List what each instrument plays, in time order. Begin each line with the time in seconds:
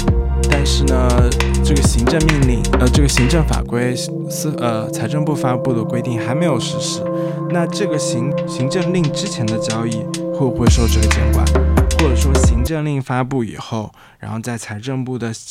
Already playing: analog synth pad G3 F4 A#4
0.07 sub bass C2, analog synth pad C3, kick
0.43 closed hi-hat
0.52 finger snap
0.66 closed hi-hat
0.88 closed hi-hat
1.10 closed hi-hat
1.18 kick
1.32 closed hi-hat
1.40 finger snap
1.54 closed hi-hat
1.76 closed hi-hat
1.84 kick
1.98 closed hi-hat
2.07 low bongo
2.20 sub bass G1, closed hi-hat
2.29 finger snap
2.42 kick, closed hi-hat
2.65 closed hi-hat
2.73 sub bass C2, low bongo
2.87 closed hi-hat
2.95 sub bass A#1, kick
3.09 closed hi-hat
3.17 finger snap
3.31 closed hi-hat
3.53 closed hi-hat
3.60 analog synth pad D3 F3 E4 C5
3.75 closed hi-hat
3.97 closed hi-hat
4.19 closed hi-hat
4.41 closed hi-hat
4.86 closed hi-hat
5.07 closed hi-hat
5.29 closed hi-hat
5.52 closed hi-hat
5.73 closed hi-hat
5.96 closed hi-hat
6.18 closed hi-hat
6.62 closed hi-hat
6.84 closed hi-hat
7.06 closed hi-hat
7.28 closed hi-hat
7.50 closed hi-hat
7.72 closed hi-hat
7.94 closed hi-hat
8.38 closed hi-hat
8.60 closed hi-hat
8.81 closed hi-hat
9.04 closed hi-hat
9.26 closed hi-hat
9.48 closed hi-hat
9.70 closed hi-hat
9.92 closed hi-hat
10.14 closed hi-hat
10.66 sub bass D2, analog synth pad D3 F3 E4 C5, kick, crash
10.89 cabasa
11.03 closed hi-hat
11.11 finger snap
11.33 cabasa
11.47 closed hi-hat
11.55 low bongo
11.77 kick, low bongo, cabasa
11.91 closed hi-hat
11.99 finger snap
12.21 closed hi-hat, cabasa
12.35 closed hi-hat, low bongo
12.43 kick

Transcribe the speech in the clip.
但是呢这个行政命令呃这个行政法规司呃财政部发布的规定还没有实施，那这个行行政令之前的交易会不会受这个监管？或者说行政令发布以后，然后在财政部的